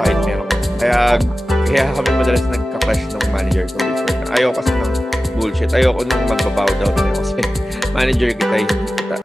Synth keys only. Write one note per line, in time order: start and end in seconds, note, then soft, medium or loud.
0.00 0.04 G3 medium
0.00 0.05 G4 medium
0.00 0.06 A4 medium
0.00 2.09 C5 medium
0.00 0.07 D5 medium
0.04 1.08 G3 medium
0.04 1.09 G4 medium
0.04 1.09 A4 medium
0.04 1.10 D5 medium
1.48 2.07 G3 medium
1.48 2.06 G4 medium
1.48 2.06 A4 medium
1.48 2.08 B4 medium
2.06 3.10 C4 medium
2.06 3.11 G4 medium
2.06 3.11 A4 medium
2.06 3.12 E5 loud
3.79 4.57 C4 medium
3.79 4.58 G4 medium
3.79 4.58 A4 medium
3.79 4.59 E5 medium
4.66 5.70 C4 medium
4.66 5.70 G4 medium
4.66 5.71 A4 medium
4.66 5.71 B4 medium
6.10 6.88 C4 medium
6.10 6.89 G4 medium
6.10 6.89 A4 medium
6.10 6.26 E5 medium
6.10 6.26 G5 medium
6.28 6.39 E5 medium
6.39 6.66 D5 medium
6.68 6.95 C5 medium
6.96 8.00 G3 medium
6.96 8.01 G4 medium
6.96 8.01 A4 medium
6.96 8.02 D5 medium
8.40 9.19 G3 medium
8.40 9.19 G4 medium
8.40 8.49 G#4 medium
8.40 9.20 B4 medium
8.49 9.22 A4 medium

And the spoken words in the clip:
kahit meron ka. Kaya, kaya kami madalas nagka-clash ng manager ko before na ayoko kasi ng bullshit. Ayoko nung magbabow down sa'yo kasi manager kita, hindi kita,